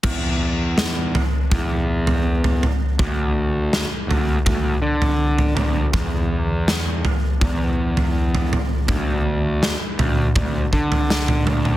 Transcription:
<<
  \new Staff \with { instrumentName = "Picked electric bass" } { \clef bass \time 4/4 \key d \mixolydian \tempo 4 = 81 e,2 e,2 | d,4. d,8 d,8 d4 d,8 | e,2 e,2 | d,4. d,8 d,8 d4 d,8 | }
  \new DrumStaff \with { instrumentName = "Drums" } \drummode { \time 4/4 <cymc bd tomfh>4 sn8 tomfh8 <bd tomfh>8. tomfh16 r16 tomfh16 tomfh8 | <bd tomfh>4 sn8 tomfh8 <bd tomfh>8. tomfh16 r16 tomfh16 tomfh8 | <bd tomfh>4 sn8 tomfh8 <bd tomfh>8. tomfh16 r16 tomfh16 tomfh8 | <bd tomfh>4 sn8 <tomfh toml>8 <bd tomfh>8 bd16 tomfh16 sn16 <tomfh toml>16 tomfh16 toml16 | }
>>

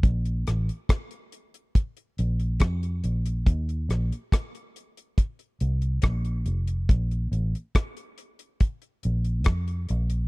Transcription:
<<
  \new Staff \with { instrumentName = "Fingered electric bass" } { \clef bass \time 4/4 \key ees \lydian \tempo 4 = 70 bes,,8 a,,16 r4. r16 bes,,8 f,8 bes,,8 | ees,8 bes,,16 r4. r16 c,8 bes,,8 f,,8 | bes,,8 a,,16 r4. r16 bes,,8 f,8 bes,,8 | }
  \new DrumStaff \with { instrumentName = "Drums" } \drummode { \time 4/4 <hh bd>16 hh16 <hh ss>16 hh16 <hh bd ss>16 hh16 hh16 hh16 <hh bd>16 hh16 hh16 hh16 <hh bd ss>16 hh16 hh16 hh16 | <hh bd>16 hh16 <hh ss>16 hh16 <hh bd ss>16 hh16 hh16 hh16 <hh bd>16 hh16 hh16 hh16 <hh bd ss>16 hh16 hh16 hh16 | <hh bd>16 hh16 hh16 hh16 <hh bd ss>16 hh16 hh16 hh16 <hh bd>16 hh16 hh16 hh16 <hh bd ss>16 hh16 hh16 hh16 | }
>>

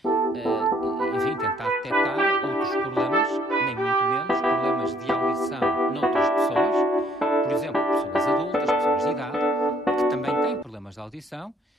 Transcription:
<<
  \new Staff \with { instrumentName = "Horn section" } { \time 4/4 \key g \lydian \tempo 4 = 113 a'8 r16 g'16 a'16 r8 b'16 g'8 a'16 r16 b'16 r16 b'16 r16 | g'8 r16 fis'16 g'16 r8 a'16 r8 b'8 g'8. r16 | r1 | r1 |
r1 | }
  \new Staff \with { instrumentName = "Tine electric piano" } { \time 4/4 \key g \lydian <b e' g'>8 r16 <b e' a'>16 r16 <b e' g'>4~ <b e' g'>16 r4 <d' e' g'>8~ | <d' e' g'>16 r16 <d' e' g'>8. r16 <d' e' g'>4~ <d' e' g'>16 r4 r16 | <b e' g'>16 <b e' g'>8. r8 <b e' g'>8. r16 <b e' g'>8 r16 <b e' fis'>16 <d' e' g'>8 | r16 <d' e' fis'>8. r8 <d' e' a'>8. r16 <d' e' g'>8 r16 <d' e' g'>8 r16 |
<b d' a'>16 <b d' a'>8. r8 <b d' a'>8. r16 <b d' fis'>8 r16 <b d' a'>8 r16 | }
>>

